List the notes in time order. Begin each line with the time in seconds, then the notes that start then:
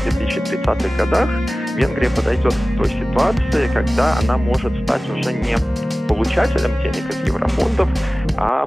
Already playing: D#3 G3 A#3 C4 C5
0.08 C2 F3 C#4, kick, closed hi-hat
0.12 G#3 C#4
0.17 C5
0.30 closed hi-hat
0.45 closed hi-hat
0.64 C2, kick
0.80 F4, snare, closed hi-hat
0.99 closed hi-hat
1.14 closed hi-hat
1.47 D#4, closed hi-hat
1.67 closed hi-hat
1.77 C#3 F3
1.81 G#3 C#4, kick, closed hi-hat
1.86 C5
2.01 A#1, snare
2.15 C2 G#3, snare, closed hi-hat
2.36 C2
2.50 G1, snare, closed hi-hat
2.79 C3 F3
2.83 G#3 A#3, kick, closed hi-hat
2.89 C4
3.18 snare, closed hi-hat
3.36 C2 C4, kick
3.52 snare, closed hi-hat
3.84 A#3, open hi-hat
4.18 C2 G#3, closed hi-hat
4.54 kick, closed hi-hat
4.74 G1
4.86 C#3 F3 G#3, snare, closed hi-hat
4.91 G#3 C#4
5.06 C#3 F3 G#3
5.10 D#4
5.23 closed hi-hat
5.41 G1, snare
5.53 D#3 G3 A#3 C5, closed hi-hat
5.57 C2 A#3, kick
5.62 C5
5.76 closed hi-hat
5.91 closed hi-hat
6.09 C2, kick
6.22 C#4, snare, closed hi-hat
6.44 closed hi-hat
6.58 closed hi-hat
6.93 C4, closed hi-hat
7.11 closed hi-hat
7.23 D#3 G3 A#3, kick
7.28 A#3, closed hi-hat
7.32 C4
7.45 A#1, snare
7.60 C2, snare, closed hi-hat
7.80 C2
7.95 G1, snare, closed hi-hat
8.25 D#3 G3, closed hi-hat
8.29 A#3, kick
8.34 C4